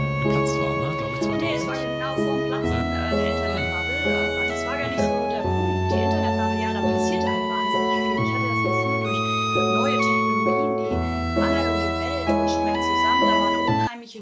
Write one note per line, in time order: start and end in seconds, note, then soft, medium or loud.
0.00 0.23 C#2 soft
0.00 1.34 C#5 medium
0.24 1.17 G#3 soft
0.24 1.17 E4 soft
0.24 1.17 G#4 soft
1.21 2.12 G#3 soft
1.21 2.12 E4 soft
1.21 2.12 G#4 soft
1.32 1.44 D#5 soft
1.42 1.53 C#5 soft
1.52 1.62 B4 soft
1.61 1.70 C#5 soft
1.69 2.64 D#5 soft
2.16 2.60 G#3 soft
2.16 2.60 E4 soft
2.16 2.60 G#4 soft
2.63 3.09 E2 soft
2.63 3.59 E5 soft
3.11 4.00 G#3 soft
3.11 4.00 G#4 soft
3.11 4.01 C#5 soft
3.58 4.51 F#5 medium
4.04 4.93 G#3 soft
4.04 4.94 G#4 soft
4.04 4.94 C#5 soft
4.50 4.98 E5 soft
4.97 5.40 G#3 soft
4.97 5.40 G#4 soft
4.97 5.40 C#5 soft
4.97 5.43 G#5 soft
5.43 5.89 F#2 soft
5.43 7.29 A5 medium
5.91 6.79 A3 soft
5.91 6.79 F#4 soft
5.91 6.79 C#5 soft
6.83 7.70 A3 soft
6.83 7.70 F#4 soft
6.83 7.70 C#5 soft
7.27 8.19 B5 medium
7.74 8.15 A3 soft
7.74 8.15 F#4 soft
7.74 8.15 C#5 soft
8.18 8.62 A2 soft
8.18 9.07 C#6 medium
8.64 9.51 A3 soft
8.64 9.51 F#4 soft
8.64 9.51 C#5 soft
9.07 10.01 D#6 medium
9.55 10.41 A3 soft
9.55 10.41 F#4 soft
9.55 10.42 C#5 soft
9.99 10.45 C#6 medium
10.46 10.87 A3 soft
10.46 10.87 F#4 soft
10.46 10.87 C#5 soft
10.89 11.35 E2 soft
10.89 12.29 E5 medium
11.36 12.24 G#3 soft
11.36 12.24 E4 soft
11.36 12.24 C#5 soft
12.27 13.16 G#3 soft
12.27 13.17 E4 soft
12.27 13.17 C#5 soft
12.27 12.76 G#5 medium
12.75 13.69 B5 medium
13.21 13.63 G#3 soft
13.21 13.64 E4 soft
13.21 13.64 C#5 soft
13.68 13.87 A2 soft
13.68 13.87 A5 medium